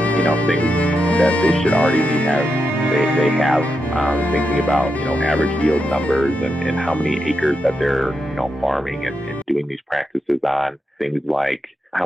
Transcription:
cello
Already playing: A#2 D4 G4
0.06 A#3
0.23 F3
0.41 D3
0.59 F2 A#2 A4
0.76 D3
0.93 F3 A#4
1.12 A#3
1.29 F3
1.48 D3
1.64 A2 C3 D#4 A4
1.82 C3
1.99 D#3
2.16 A3
2.34 D#3 F4
2.52 C3
2.69 A2 C3 D#4
2.88 C3
3.07 D#3
3.25 A3
3.43 D#3
3.62 C3 G4
3.80 D2 A#2 D4 F4
3.99 D3
4.17 F3
4.37 A#3
4.56 F3
4.75 D3
4.95 D#2 C3 C4 G4
5.15 D#3
5.36 G3
5.58 A#3 A4
5.80 G3 C5
6.03 D#3 A#4
6.26 F2 A2 A4
6.49 C3
6.73 F3
6.95 A3
7.17 F3
7.40 C3
7.61 C2 C3
8.05 D3
8.48 C3
8.88 A#2 D3 D4 G4
9.09 F3 F4
9.27 D3 D4

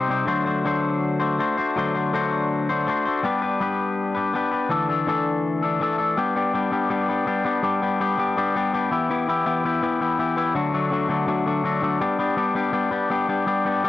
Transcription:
clean electric guitar
0.09 C3 G3 C4 D#4 G4 C5
0.26 D3 F#3 A3 D4 F#4 C5
0.46 A3 D4 F#4 C5
0.65 D3 F#3 A3 D4 F#4 C5
1.20 A3 D4 F#4 C5
1.38 A3 D4 F#4 C5
1.57 A3 D4 F#4 C5
1.76 D3 F#3 A3 D4 F#4 C5
1.94 A3 D4 F#4 C5
2.13 D3 F#3 A3 D4 F#4 C5
2.69 A3 D4 F#4 C5
2.87 A3 D4 F#4 C5
3.05 A3 D4 F#4 C5
3.23 G3 B3 D4 G4 B4
3.42 D4 G4 B4
3.60 G3 B3 D4 G4 B4
4.15 D4 G4 B4
4.34 B3 D4 G4 B4
4.51 D4 G4 B4
4.69 D3 E3 A3 D4 A4
4.89 A3 D4 A4
5.07 D3 E3 A3 D4 A4
5.62 A3 D4 A4
5.80 E3 A3 D4 A4
5.98 A3 D4 A4
6.17 G3 B3 D4 G4
6.36 G3 B3 D4 G4
6.54 G3 B3 D4 G4
6.72 G3 B3 D4 G4
6.90 G3 B3 D4 G4
7.08 G3 B3 D4 G4
7.26 G3 B3 D4 G4
7.45 G3 B3 D4 G4
7.63 G3 B3 D4 G4
7.82 G3 B3 D4 G4
8.00 G3 B3 D4 G4
8.18 G3 B3 D4 G4
8.37 G3 B3 D4 G4
8.55 G3 B3 D4 G4
8.73 G3 B3 D4 G4
8.91 E3 B3 E4 G4
9.10 E3 B3 E4 G4
9.28 E3 B3 E4 G4
9.46 E3 B3 E4 G4
9.65 E3 B3 E4 G4
9.82 E3 B3 E4 G4
10.01 E3 B3 E4 G4
10.19 E3 B3 E4 G4
10.37 E3 B3 E4 G4
10.55 D3 F#3 A3 D4 F#4
10.73 D3 F#3 A3 D4 F#4
10.91 D3 F#3 A3 D4 F#4
11.09 D3 F#3 A3 D4 F#4
11.27 D3 F#3 A3 D4 F#4
11.46 D3 F#3 A3 D4 F#4
11.64 D3 F#3 A3 D4 F#4
11.82 D3 F#3 A3 D4 F#4
12.00 G3 B3 D4 G4
12.19 G3 B3 D4 G4
12.37 G3 B3 D4 G4
12.55 G3 B3 D4 G4
12.72 G3 B3 D4 G4
12.91 G3 B3 D4 G4
13.10 G3 B3 D4 G4
13.28 G3 B3 D4 G4
13.46 G3 B3 D4 G4
13.65 G3 B3 D4 G4
13.84 G3 B3 D4 G4

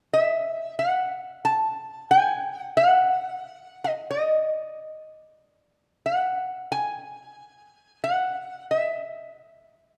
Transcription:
resonator guitar played with a steel bar
0.13 E5
0.79 F#5
1.45 A5
2.11 G#5
2.61 F#5
2.77 F#5
3.84 D#5
4.11 D#5
6.06 F#5
6.72 G#5
8.04 F#5
8.71 E5

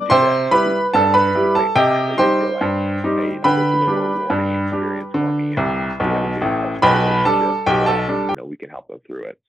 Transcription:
grand piano
0.10 C3 C5 G5 C6
0.51 G3 E4 G4 B4 B5
0.94 G2 A4 A5
1.14 B4 B5
1.35 G3 E4 G4
1.55 A4 A5
1.76 C3 G4 D#5 G5
2.18 G3 D#4 G4 C5 G5 C6
2.61 G2
3.04 G3 D#4 G4
3.44 D3 B4 G5 B5
3.87 G3 D4 G4
4.30 G2
4.72 G3 D4 G4
5.14 D3
5.57 C2 C3
6.00 B1 B2
6.41 A1 A2
6.82 B1 B2 B4 G5 B5
7.25 G3 D4 A4 A5
7.66 B1 B2 G4 G5
7.86 A4 A5
8.08 G3 D4
8.29 G4 G5

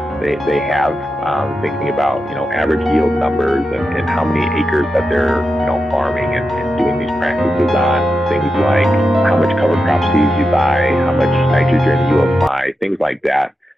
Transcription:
grand piano
Already playing: D#2 C4 F#4 C5 F#5 G#5
0.09 C#2 C#5
0.26 F4
0.40 C#4 G#5
0.57 C#5
0.72 F5
0.88 F4
1.03 G#5
1.19 C#5
1.34 G#2 F4
1.51 G#2
1.66 C#4 G#5
1.81 C#5
1.98 F5
2.12 F4
2.27 G#5
2.41 C#5
2.56 D#2 A#4
2.71 F#4
2.85 A#3 F#5
3.01 A#4
3.16 F#5
3.33 F#4
3.48 F#5
3.64 A#4
3.78 F2 D5
3.94 G#4
4.08 A#3 A#5
4.25 D5
4.40 G#5
4.54 G#4
4.68 A#5
4.83 D5
4.98 D#2 D#5
5.14 F#4
5.28 A#3 A#5
5.44 D#5
5.60 F#5
5.74 F#4
5.90 A#5
6.05 D#5
6.20 A#2 F#4
6.35 A#2
6.49 A#3 A#5
6.64 D#5
6.79 F#5
6.93 F#4
7.08 A#5
7.23 D#5
7.38 F2 C5
7.53 F4
7.68 G#3 G#5
7.83 C5
7.96 F5
8.12 F4
8.26 G#5
8.41 C5
8.54 G2 C5
8.69 E4
8.84 A#3 A#5
8.99 C5
9.15 E5
9.30 E4
9.44 A#5
9.59 C5
9.74 F2 C5
9.87 F4
10.02 G#3 G#5
10.17 C5
10.31 F5
10.46 F4
10.59 G#5
10.75 C5
10.90 C3 F4
11.05 C3
11.20 G#3 G#5
11.34 C5
11.50 F5
11.65 F4
11.79 G#5
11.95 C5
12.10 F#2 A#4
12.26 F4
12.41 C#4 A#5

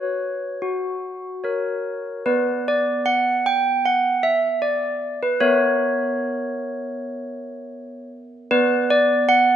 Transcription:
handbells
Already playing: F#4 B4 C#5
0.62 F#4
1.44 A#4 C#5
2.26 B3 B4 D5
2.68 D5
3.06 F#5
3.46 G5
3.86 F#5
4.23 E5
4.62 D5
5.23 B4
5.41 B3 A#4 C#5 E5
8.51 B3 B4 D5
8.90 D5
9.29 F#5

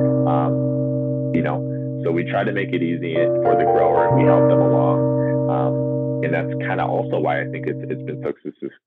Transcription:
tine electric piano
Already playing: C3 C4 D#4 A#4 D5
3.16 F4 D5
3.45 A4 F5
3.67 A#4 G5
3.97 D5 A#5
4.11 C3
4.15 C4
4.19 D#4
4.23 A#4
4.27 D5

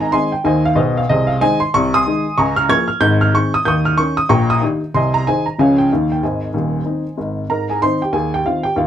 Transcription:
upright piano
Already playing: G#1 G#2 D#5 A#5
0.01 G#5
0.12 D#3 G#3 C4 D#5 G#5 C6
0.32 G5
0.44 D#2 D#3 C5 D#5 G#5
0.65 F5
0.75 B1 B2 G#4 C5 D#5
0.97 F5
1.09 C2 C3 G#4 C5 D#5
1.27 F5
1.41 D#3 G#3 D#4 C5 D#5 G#5
1.60 C6
1.74 C2 C3 C#6
1.94 G#5 C6 D#6
2.07 D#3 G#3 D#4
2.38 C#2 C#3 G#5 A#5 C#6
2.56 F6
2.69 F3 A#3 G#4 C#6 F6 G#6
2.88 F6
3.00 G#1 G#2 G6
3.21 F6
3.34 D#3 C4 G#4 C#6
3.54 D#6
3.65 D#2 D#3 C#6 D#6 G6
3.85 F6
3.98 D#3 C#4 A#4 C#6
4.17 D#6
4.29 A#1 A#2 G5 A#5 C#6
4.50 D#6
4.62 D#3 D#4 G4
4.94 C2 C3 D#5 G#5 C6
5.14 A#5
5.27 D#3 D#4 G#4 C5 D#5 G#5
5.46 A#5
5.58 C#2 C#3 F3 C#4 G#4 C#5 F5 G#5
5.78 G5
5.92 D#2 D#3 A#3 D#4 F5
6.12 G5
6.23 G#1 G#2 C5 D#5 G#5
6.54 D#1 D#2
6.85 D#3 C4 D#4
7.17 G#1 G#2
7.49 G#2 A#4 A#5
7.70 G#4 G#5
7.82 D#3 C4 D#4 C5 C6
8.02 G4 G5
8.13 D#2 G#4 G#5
8.34 G4 G5
8.45 D#3 C4 D#4 F4 F5
8.63 G4 G5
8.76 D#2 F4 F5

